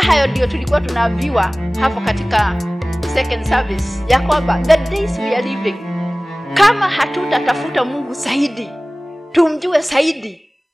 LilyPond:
<<
  \new Staff \with { instrumentName = "Analog synth pad" } { \time 4/4 \key d \minor \tempo 4 = 140 <d a f'>1~ | <d a f'>1 | <e' cis''>1~ | <e' cis''>1 |
<d a f'>1~ | <d a f'>1 | }
  \new Staff \with { instrumentName = "Cello" } { \clef bass \time 4/4 \key d \minor a8 g4 f8 f4 e8 f8 | a8 g4 f4 e8 d8 r8 | a8 g4 f8 f4 e8 f8 | a8 g4 f4 e8 cis8 r8 |
d2. r4 | r1 | }
  \new Staff \with { instrumentName = "808-style bass" } { \clef bass \time 4/4 \key d \minor d,8 d16 d,16 d,8 d,2~ d,8~ | d,8 r16 a,8 cis,16 d,8 r8 d,8 d,8. cis,16 | a,,8 bes,,16 a,,16 a,,8 a,,2~ a,,8 | r1 |
r1 | r1 | }
  \new DrumStaff \with { instrumentName = "Drums" } \drummode { \time 4/4 <hh bd>8. <hh bd>16 r8 <hh bd>8 <hc hh sn>8. hh16 r16 hh16 hh8 | hh8. <hh bd>16 r8 <hh bd>8 hh8 ss16 hh16 <hc sn>16 hh16 hh8 | <hh bd>8. <hh bd>16 r8 <hh bd>8 <hc hh sn>8. hh16 r16 hh16 hh8 | r4 r4 r4 r4 |
r4 r4 r4 r4 | r4 r4 r4 r4 | }
>>